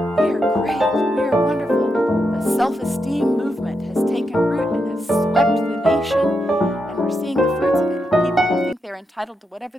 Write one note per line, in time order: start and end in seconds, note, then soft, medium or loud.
0.00 0.12 F2 medium
0.00 0.42 A4 medium
0.00 0.41 C5 medium
0.00 0.18 F5 medium
0.17 0.43 A3 soft
0.17 0.43 D4 soft
0.17 0.43 D#4 soft
0.17 0.43 F4 soft
0.17 0.44 G4 medium
0.17 0.23 D#5 medium
0.42 1.14 A4 medium
0.42 0.79 C5 medium
0.42 0.71 F5 medium
0.55 0.88 C2 medium
0.69 0.79 G5 medium
0.80 1.16 C5 medium
0.80 1.28 D#5 medium
0.80 1.19 A5 medium
0.93 1.19 A3 soft
0.93 1.19 D4 soft
0.93 1.19 D#4 soft
0.93 1.19 F4 soft
0.93 1.19 G4 soft
1.17 1.22 C5 medium
1.32 1.64 A#1 medium
1.32 1.94 F4 medium
1.32 2.03 A4 medium
1.32 1.70 D5 medium
1.69 1.95 A3 soft
1.69 1.95 A#3 soft
1.69 1.95 C4 soft
1.69 1.94 D4 soft
1.69 1.95 G4 medium
1.69 1.94 C5 medium
1.95 2.44 D4 soft
1.95 3.92 F4 soft
1.95 3.92 A#4 medium
2.08 2.40 F1 medium
2.08 2.40 A2 medium
2.45 2.70 A3 soft
2.45 2.71 A#3 soft
2.45 2.71 C4 soft
2.45 2.71 D4 soft
2.45 2.71 G4 medium
2.82 3.14 F1 medium
3.20 3.46 A3 soft
3.20 3.46 A#3 soft
3.20 3.46 C4 soft
3.20 3.46 D4 soft
3.20 3.46 G4 soft
3.57 3.90 F1 medium
3.95 4.21 A3 soft
3.95 4.21 A#3 soft
3.95 4.22 C4 soft
3.95 4.21 D4 soft
3.95 4.22 G4 medium
4.34 4.66 A#1 medium
4.34 4.70 D4 soft
4.34 4.57 A#4 medium
4.58 4.93 C5 medium
4.71 4.97 A3 soft
4.71 4.97 A#3 soft
4.71 4.97 D4 soft
5.09 5.42 F1 medium
5.09 5.81 A4 medium
5.09 5.34 D5 medium
5.36 5.82 D5 medium
5.36 5.87 F5 medium
5.47 5.73 A3 soft
5.47 5.73 A#3 soft
5.47 5.73 D4 medium
5.85 6.17 E2 medium
5.85 6.48 G#4 medium
5.85 6.10 E5 medium
6.11 6.45 C#5 medium
6.22 6.48 F#3 medium
6.22 6.49 G#3 soft
6.22 6.49 D4 soft
6.22 6.49 E4 medium
6.49 7.20 G#4 medium
6.49 7.20 D5 medium
6.60 6.93 B1 medium
6.98 7.24 F#3 medium
6.98 7.24 G#3 soft
6.98 7.24 D4 soft
6.98 7.24 E4 medium
7.36 7.68 D#2 medium
7.36 7.60 F#4 medium
7.36 7.60 C5 medium
7.62 8.11 F#4 medium
7.62 8.09 C#5 medium
7.73 7.99 F#3 soft
7.73 7.99 C#4 soft
7.73 7.99 D#4 soft
7.73 8.00 F4 medium
8.11 8.44 A#1 medium
8.11 8.73 F#4 medium
8.11 8.37 D#5 medium
8.37 8.73 F#5 loud
8.50 8.73 F#3 medium
8.50 8.73 C#4 soft
8.50 8.73 D#4 soft
8.50 8.73 F4 medium